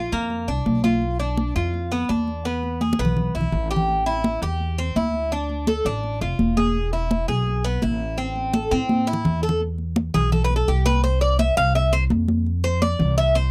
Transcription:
Already playing: cuban tres F4
0.12 upright bass F2, cuban tres A#3, high conga
0.30 high conga
0.48 upright bass C2, cuban tres D4, high conga
0.66 upright bass B1, high conga
0.84 cuban tres F4, high conga
1.02 high conga
1.20 cuban tres D4, high conga
1.37 high conga
1.56 upright bass F2, cuban tres F4, high conga
1.74 high conga
1.92 cuban tres B3, high conga
2.09 upright bass E2, cuban tres D4, high conga
2.27 high conga
2.45 cuban tres B3, high conga
2.63 high conga
2.81 cuban tres G#4, high conga
2.93 high conga
2.99 upright bass B1, cuban tres B3
3.05 low conga
3.17 low conga
3.35 upright bass B1, cuban tres E4
3.41 low conga
3.52 upright bass A1, low conga
3.71 cuban tres G4
3.76 low conga
3.88 high conga
4.06 cuban tres E4, high conga
4.24 high conga
4.42 upright bass E2, cuban tres G4, high conga
4.60 high conga
4.78 cuban tres C4, high conga
4.96 upright bass D2, cuban tres E4, high conga
5.14 high conga
5.32 cuban tres D4, high conga
5.50 high conga
5.67 cuban tres A4, high conga
5.85 upright bass A1, cuban tres D4, high conga
6.04 high conga
6.21 upright bass F1, cuban tres F4, high conga
6.39 upright bass E1, high conga
6.57 cuban tres G#4, high conga
6.75 high conga
6.93 cuban tres E4, high conga
7.11 high conga
7.28 upright bass B1, cuban tres G#4, high conga
7.46 high conga
7.64 cuban tres B3, high conga
7.82 upright bass A1, cuban tres E4, high conga
8.00 high conga
8.18 cuban tres C4, high conga
8.36 high conga
8.54 cuban tres A4, high conga
8.71 upright bass A2, cuban tres C4, high conga
8.89 high conga
9.07 cuban tres E4
9.13 low conga
9.25 upright bass E2, low conga
9.43 cuban tres A4
9.49 low conga
9.61 high conga
9.78 high conga
9.96 high conga
10.14 upright bass B1, cuban tres G#4, low conga
10.32 cuban tres A4, high conga, low conga
10.44 cuban tres B4
10.50 high conga
10.56 cuban tres A4
10.68 upright bass C2, cuban tres G4, high conga
10.86 cuban tres B4, high conga
11.04 cuban tres C5, high conga
11.21 cuban tres D5, high conga
11.39 cuban tres E5, high conga
11.57 upright bass C2, cuban tres F5, high conga
11.75 cuban tres E5, high conga
11.93 cuban tres C5, high conga
12.10 upright bass F2, high conga
12.28 high conga
12.46 high conga
12.64 cuban tres C5, high conga
12.82 cuban tres D5, high conga
12.99 upright bass C2, low conga
13.18 cuban tres E5, high conga
13.35 cuban tres C5, high conga

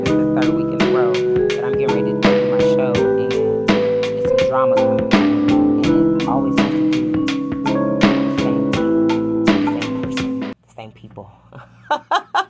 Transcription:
0.06 sub bass C#2, tine electric piano C#3 E3 G#3 D#5, vibraphone D#4, kick, closed hi-hat, shaker
0.10 tine electric piano B4
0.42 vibraphone E4, closed hi-hat, shaker
0.80 vibraphone F#4, snare, closed hi-hat, shaker
1.14 sub bass B1, closed hi-hat, shaker
1.36 vibraphone G#4, kick
1.50 closed hi-hat, shaker
1.73 kick
1.86 sub bass A#1, tine electric piano C#3 G#3 D#4 E4, closed hi-hat, high woodblock, shaker
1.91 tine electric piano B4
2.23 vibraphone B4, snare, closed hi-hat, shaker
2.58 sub bass G#1, tine electric piano C#3 G#3 D#4 E4, kick, closed hi-hat, shaker
2.62 tine electric piano B4
2.94 sub bass A1, tine electric piano A2 A3 C4 G4, vibraphone G4, kick, closed hi-hat, shaker
2.98 tine electric piano A#4
3.05 tine electric piano B4
3.31 vibraphone A4, closed hi-hat, shaker
3.68 vibraphone B4, snare, closed hi-hat, shaker
4.03 closed hi-hat, shaker
4.25 sub bass G1, vibraphone C5, kick
4.38 sub bass E1, kick, closed hi-hat, shaker
4.75 tine electric piano A2 A3 C4 G4, closed hi-hat, high woodblock, shaker
4.80 tine electric piano B4
4.99 kick
5.11 vibraphone D4, snare, closed hi-hat, shaker
5.48 sub bass A1, tine electric piano A2 A3 C4 G4, kick, closed hi-hat, shaker
5.52 tine electric piano A4
5.84 sub bass C#2, tine electric piano C#3 E3 G#3 D#4, vibraphone E4, kick, closed hi-hat, shaker
5.88 tine electric piano B4
6.16 vibraphone C4
6.20 vibraphone C#4, closed hi-hat, shaker
6.57 vibraphone D#4, snare, closed hi-hat, shaker
6.93 sub bass B1, closed hi-hat, shaker
7.14 vibraphone C#4, kick
7.27 closed hi-hat, shaker
7.52 kick
7.64 sub bass A#1, tine electric piano C#3 G#3 D#4 E4, closed hi-hat, high woodblock, shaker
7.69 tine electric piano C5
7.75 tine electric piano C#5
8.01 vibraphone C#4, snare, closed hi-hat, shaker
8.37 sub bass G#1, tine electric piano C#3 G#3 D#4 E4, kick, closed hi-hat, shaker
8.41 tine electric piano B4
8.73 sub bass A1, tine electric piano A2 A3 C4 G4, vibraphone E4, kick, closed hi-hat, shaker
8.77 tine electric piano B4
9.09 closed hi-hat, high woodblock, shaker
9.46 vibraphone D4, snare, closed hi-hat, shaker
9.67 high woodblock
9.81 vibraphone C4, closed hi-hat, shaker
10.03 sub bass G1, kick
10.16 sub bass E1, kick, closed hi-hat, shaker
10.42 snare

